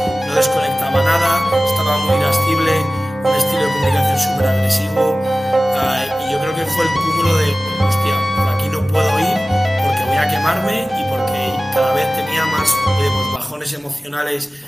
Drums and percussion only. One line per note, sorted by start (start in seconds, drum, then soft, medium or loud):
0.07 tabla ke medium
0.36 tabla na medium
0.94 tabla tin medium
0.94 tabla ge medium
1.52 tabla na medium
1.52 tabla ge medium
1.81 tabla te medium
2.09 tabla na medium
2.09 tabla ge medium
2.67 tabla na medium
2.67 tabla ge medium
2.96 tabla ge medium
3.25 tabla na medium
3.53 tabla na medium
3.83 tabla tin medium
3.83 tabla ge medium
4.40 tabla tin medium
4.40 tabla ge medium
4.96 tabla na medium
5.26 tabla na medium
5.53 tabla na medium
5.82 tabla ke medium
6.11 tabla na medium
6.40 tabla na medium
6.68 tabla te medium
6.82 tabla te medium
6.96 tabla ke soft
7.10 tabla te medium
7.24 tabla tin medium
7.24 tabla ge medium
7.80 tabla na medium
7.80 tabla ge medium
8.38 tabla na medium
8.38 tabla ge medium
8.66 tabla te medium
8.80 tabla ge medium
8.95 tabla na medium
9.51 tabla tin medium
9.51 tabla ge medium
10.07 tabla tin medium
10.07 tabla ge medium
10.63 tabla na medium
11.19 tabla na medium
11.48 tabla ke medium
11.76 tabla na medium
12.31 tabla te medium
12.45 tabla te medium
12.58 tabla ke medium
12.73 tabla te medium
12.86 tabla na medium
12.86 tabla ge medium
13.14 tabla ge soft